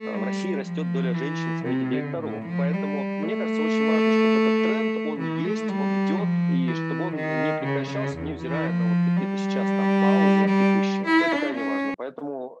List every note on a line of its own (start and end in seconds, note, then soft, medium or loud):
0.00 0.15 A3 loud
0.16 0.66 G3 loud
0.66 1.15 F3 loud
1.15 1.67 E3 loud
1.65 1.92 C3 medium
1.93 2.21 D3 medium
2.20 2.47 A2 medium
2.46 2.72 F3 loud
2.74 3.25 G3 medium
3.23 5.20 A3 loud
5.20 5.44 E3 loud
5.45 5.69 A3 loud
5.69 6.18 G3 loud
6.18 6.67 F3 loud
6.67 7.16 E3 loud
7.16 7.64 D#3 loud
7.64 7.89 C#3 loud
7.91 8.16 C#3 loud
8.16 8.41 E2 medium
8.43 8.67 E3 loud
8.67 9.16 F3 loud
9.16 11.08 G3 loud
11.07 11.31 E4 loud
11.32 11.56 D4 loud
11.55 11.94 C#4 loud